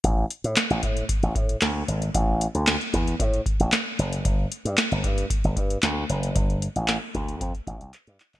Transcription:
<<
  \new Staff \with { instrumentName = "Slap bass" } { \clef bass \time 4/4 \key g \mixolydian \tempo 4 = 114 a,,8 r16 a,16 r16 a,,16 a,8 r16 a,,16 a,8 d,8 gis,,8 | a,,8. d,8 r16 e,8 a,8 r16 a,,16 r8 fis,,8 | g,,8 r16 g,16 r16 g,,16 g,8 r16 g,,16 g,8 d,8 fis,,8 | g,,8. a,,8 r16 d,8 f,16 r16 a,,16 c,16 r16 g,16 r16 fis,,16 | }
  \new DrumStaff \with { instrumentName = "Drums" } \drummode { \time 4/4 <hh bd>8 hh16 hh16 <hc hh sn>16 hh16 <hh bd>16 hh16 <hh bd>16 hh16 <hh bd>16 hh16 <hc hh sn>8 hh16 hh16 | <hh bd>8 hh16 hh16 <hc hh sn>16 hh16 <hh bd>16 hh16 <hh bd>16 hh16 <hh bd>16 hh16 <hc hh sn>8 hh16 hh16 | <hh bd>8 hh16 hh16 <hc hh sn>16 hh16 <hh bd>16 hh16 <hh bd>16 hh16 <hh bd>16 hh16 <hc hh sn>8 hh16 hh16 | <hh bd>16 hh16 hh16 hh16 <hc hh sn>8 <hh bd>16 hh16 <hh bd>16 hh16 <hh bd>16 hh16 <hc hh>16 hh16 <hc hh>16 <hc hh>16 | }
>>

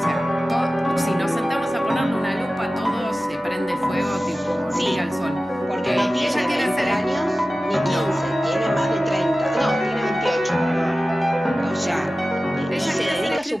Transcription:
<<
  \new Staff \with { instrumentName = "Grand piano" } { \time 4/4 \key b \minor \tempo 4 = 128 << { cis'''8 r2. r8 | ais''8 r4. b''8 r4. | b''8 r4. ais''8 r4. | r16 b''8 r2. r16 |
r16 ais''8 r2. r16 | r16 fis''8 r2 r8. g''8 | r4. fis''8 r2 | } \\ { r16 cis''16 g'16 cis'''16 g''16 cis''16 g'16 cis'''16 cis''16 g'16 e16 cis'''16 g''16 cis''16 g'16 cis'''16 | r16 cis''16 fis'16 ais''16 fis''16 cis''16 fis'16 ais''16 r16 b'8 b''16 d''16 b'8 b''16 | r16 b'8 b''16 d''16 b'8 b''16 r16 cis''16 fis'16 ais''16 fis''16 cis''16 fis'16 ais''16 | d''8 fis'16 e'16 fis'16 b''16 fis''16 d''16 fis'16 b''16 fis'16 e'16 fis'16 b''16 fis''16 d''16 |
cis''8 e'16 dis'16 e'16 ais''16 e''16 cis''16 e'16 ais''16 e'16 dis'16 e'16 ais''16 e''16 cis''16 | b'8 fis'16 e'16 fis'16 fis''16 b'16 fis'16 b'16 e''16 g'16 fis'16 g'16 e''8 b'16 | ais'16 cis''16 fis'16 e'16 fis'16 cis''8 ais'16 fis'16 cis''16 fis'16 e'16 fis'16 cis''16 fis''16 ais'16 | } >> }
  \new Staff \with { instrumentName = "Grand piano" } { \time 4/4 \key b \minor <e,, e,>4.~ <e,, e,>16 cis'16 e,4.~ e,16 cis'16 | <fis,, fis,>4.~ <fis,, fis,>16 cis'16 g,8 d'8 d'16 cis'16 d'16 b16 | <fis,, fis,>8 d'8 d'16 cis'16 d'16 b16 fis,8 cis'8 cis'16 b16 cis'16 ais16 | b,,4 d'8 d'8 fis,8 r8 d'8 d'8 |
cis,2 cis,8 dis'16 r4 r16 | d,2 e,2 | <fis,, fis,>2 cis8 r4. | }
>>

